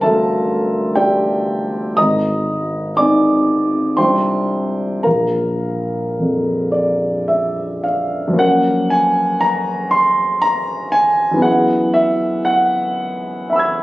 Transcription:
Already playing: G1 A#4 C5 F5 G5 A#5 C6
0.01 D2 A4 E5 A5
0.96 G4 D5 G5
1.97 G#1 D#5 A#5 D#6
2.97 C4 D#4 D5 G#5 D6
3.97 C2 D4 F4 C5 G5 C6
5.03 A#1 A#4 F5 A#5
6.20 F2
6.72 D5
7.28 E5
7.84 F5
8.28 F#2 F3
8.33 A#3 C#4
8.38 A#4 F#5
8.90 G#5
9.41 A#5
9.91 C6
10.42 A#5
10.92 G#5
11.31 F#2 E3
11.37 B3 E4
11.42 G#4 F#5
11.94 E5
12.45 F#5
13.50 E5 B5
13.56 E6 G#6

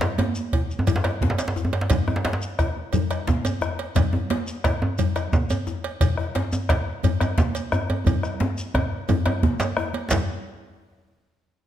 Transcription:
0.01 bombo rim, djembe slap, djembe tone, shekere
0.18 cowbell, djembe slap, djembe tone, high conga
0.35 djembe slap, shekere
0.53 bombo low, cowbell, high conga, djembe tone
0.71 djembe slap, high conga, shekere
0.79 djembe tone
0.87 cowbell, djembe slap, high conga, low conga, djembe bass, shekere
0.96 djembe slap
1.04 bombo rim, cowbell, djembe slap, high conga, djembe tone
1.21 bombo rim, bombo low, djembe slap, djembe tone, high conga
1.30 djembe slap
1.38 cowbell, djembe slap, shekere
1.48 djembe slap
1.56 djembe slap, djembe tone, high conga, shekere
1.65 djembe tone
1.73 cowbell, djembe slap
1.81 djembe slap
1.90 bombo low, cowbell, djembe slap, high conga, djembe bass, low conga, shekere
2.07 bombo rim, djembe tone
2.16 djembe slap
2.25 cowbell, djembe slap
2.33 djembe slap
2.42 high conga, shekere
2.59 bombo rim, bombo low, cowbell, djembe tone, shekere
2.77 high conga
2.93 cowbell, djembe slap, djembe bass, low conga, shekere
3.10 bombo rim, cowbell, djembe slap, djembe tone, shekere
3.27 bombo low, djembe slap, high conga, shekere
3.45 cowbell, djembe tone, shekere
3.61 bombo rim, djembe slap, djembe tone, high conga, shekere
3.79 bombo rim, cowbell, high conga
3.95 bombo low, cowbell, djembe slap, high conga, djembe bass, low conga, shekere
4.13 djembe tone
4.30 cowbell, djembe slap, high conga
4.47 high conga, shekere
4.64 bombo rim, bombo low, cowbell, djembe slap, djembe tone, shekere
4.82 high conga, djembe tone
4.98 cowbell, djembe slap, low conga, djembe bass, shekere
5.16 bombo rim, cowbell, djembe slap, djembe tone, shekere
5.33 bombo low, djembe slap, high conga, shekere
5.50 cowbell, djembe tone, shekere
5.67 djembe slap, djembe tone, high conga, shekere
5.84 bombo rim, cowbell, high conga
6.01 bombo low, cowbell, djembe slap, high conga, djembe bass, low conga, shekere
6.17 bombo rim, djembe tone
6.35 cowbell, djembe slap, djembe tone
6.52 high conga, djembe tone, shekere
6.69 bombo rim, bombo low, cowbell, djembe slap, djembe tone, shekere
6.87 high conga
7.03 cowbell, djembe slap, djembe tone, low conga, djembe bass, shekere
7.20 bombo rim, cowbell, djembe slap, djembe tone, shekere
7.38 bombo low, djembe slap, high conga, shekere
7.55 cowbell, shekere
7.72 bombo rim, djembe slap, djembe tone, high conga, shekere
7.89 bombo rim, cowbell, high conga, djembe tone
8.06 bombo low, cowbell, djembe tone, djembe bass, low conga, shekere
8.23 bombo rim, djembe slap, djembe tone, shekere
8.40 djembe slap, djembe tone, high conga
8.58 djembe slap, shekere
8.74 bombo rim, bombo low, cowbell, djembe slap, djembe tone
8.92 djembe slap
9.09 cowbell, djembe tone, djembe bass, low conga, shekere
9.26 bombo rim, cowbell, djembe tone
9.43 bombo low, djembe slap, high conga
9.60 cowbell, djembe slap, low conga, shekere
9.77 bombo rim, high conga, djembe tone
9.94 bombo rim, cowbell, djembe slap, high conga
10.11 bombo low, cowbell, djembe slap, djembe bass, low conga, shekere

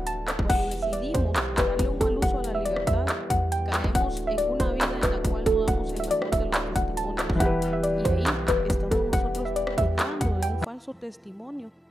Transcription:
Already playing: D1 D3 E3 A3 D4 E4 F#4
0.07 A5, closed hi-hat
0.28 cross-stick, clap, closed hi-hat
0.39 D1, kick
0.49 E1 E3 G3 B3 G4 F#5, kick, closed hi-hat, crash
0.71 closed hi-hat
0.82 E5
0.93 D5, closed hi-hat
1.14 E2 C5, kick, closed hi-hat
1.36 B1, clap, closed hi-hat
1.58 E1 B4, kick, clap, closed hi-hat
1.79 E1, kick, closed hi-hat
2.01 E1 A4, kick, closed hi-hat
2.22 E1 F#5, kick, closed hi-hat
2.44 closed hi-hat
2.55 E5
2.65 D5, closed hi-hat
2.76 cross-stick
2.87 E2 E5, kick, closed hi-hat
3.08 clap, closed hi-hat
3.30 E2 F#5, kick, closed hi-hat
3.52 G5, closed hi-hat
3.73 clap, closed hi-hat
3.84 E1, kick
3.95 D1 E3 A3 D4 F#4 F#5, kick, closed hi-hat
4.17 closed hi-hat
4.27 E5
4.38 D5, closed hi-hat
4.60 D1 C5, kick, closed hi-hat
4.81 clap, closed hi-hat
4.92 E1
5.03 D1 B4, kick, clap, closed hi-hat
5.25 D1, kick, closed hi-hat
5.46 D1 A4, kick, closed hi-hat
5.68 D1 F#5, kick, closed hi-hat
5.89 closed hi-hat
5.96 E5, closed hi-hat
6.04 closed hi-hat
6.11 D5, closed hi-hat
6.22 cross-stick
6.32 D1 E5, kick, closed hi-hat
6.54 clap, closed hi-hat
6.76 D1 F#5, kick, closed hi-hat
6.97 A5, closed hi-hat
7.19 cross-stick, clap, closed hi-hat
7.30 D1, kick
7.35 E3 E4
7.40 E1 E3 G3 B3 G4 F#5, kick, closed hi-hat
7.45 B4
7.62 closed hi-hat
7.73 E5
7.83 D5, closed hi-hat
8.05 E2 C5, kick, closed hi-hat
8.26 B1, clap, closed hi-hat
8.48 E1 B4, kick, clap, closed hi-hat
8.70 E1, kick, closed hi-hat
8.91 E1 A4, kick, closed hi-hat
9.13 E1 F#5, kick, closed hi-hat
9.35 closed hi-hat
9.45 E5
9.56 D5, closed hi-hat
9.67 cross-stick
9.78 E2 E5, kick, closed hi-hat
9.99 clap, closed hi-hat
10.21 E2 F#5, kick, closed hi-hat
10.43 G5, closed hi-hat
10.61 E3

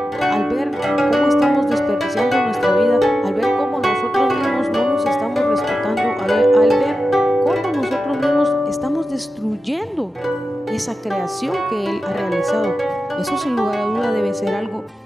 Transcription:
Already playing: G2 G3 B3 G4
0.12 A2 C4
0.18 D4 F#4
0.23 A3
0.73 G2 B3
0.79 D4 E4
0.84 G3
0.98 E3 C#4
1.13 F#3 D4
1.42 E3 C#4
1.71 F#3 D4
2.01 G3 E4
2.17 B3 G4
2.31 A3 F#4
2.54 G2 B3
2.63 D4 B4
3.02 C#4 A4
3.43 B3 G4
3.84 A3 F#4
4.14 B3 G4
4.30 A3 F#4
4.34 G2 A3
4.40 C#4 E4
4.45 G3
4.74 F#3 D4
5.06 E3 C#4
5.36 F#3 D4
5.58 F#2 A3
5.64 D4 E4
5.69 G3
5.97 A3 F#4
6.19 G2 G3
6.26 B3 B4
6.30 D4
6.70 C#4 A4
6.83 G2 E3
6.89 B3
7.12 B3 G4
7.47 A2 G3
7.53 A3 E4
7.64 F#4
7.74 E4
7.83 F#4
7.91 G3 E4
8.13 D3
8.20 F#3 A3 D4
10.15 B2 F#3
10.21 D4 B4
10.67 A4
11.10 G4
11.45 C#3 F#3
11.51 A#3 F#4
11.86 E4
12.03 D4
12.08 B2 F#3
12.14 B3 E4
12.32 C#4
12.48 D4
12.64 B3
12.79 C#4
13.10 D4
13.27 F#4
13.41 E4
13.57 G4
13.73 F#4
13.95 G2 G3
14.01 D4 B4
14.47 A4

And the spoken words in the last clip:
al ver cómo estamos desperdiciando nuestra vida, al ver cómo nosotros mismos no nos estamos respetando, al ver cómo nosotros mismos estamos destruyendo esa creación que Él ha realizado. Eso sin lugar a duda debe ser algo